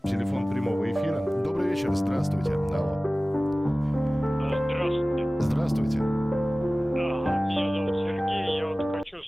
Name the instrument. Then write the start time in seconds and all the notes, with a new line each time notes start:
grand piano
0.04 G2
0.36 D4
0.66 A#4
0.96 D5
1.27 G4
1.58 D4
1.88 G2
2.16 D3
2.46 A#4
2.74 D5
3.04 G4
3.34 D4
3.65 D2
3.94 C4
4.23 A4
4.52 C5
4.81 F4
5.11 C4
5.39 D2
5.71 A2
6.00 A4
6.32 C5
6.61 F4
6.92 C4
7.26 G2 G5
7.56 D4 D5
7.88 A#4
8.18 G5
8.47 A#4
8.79 D4 D5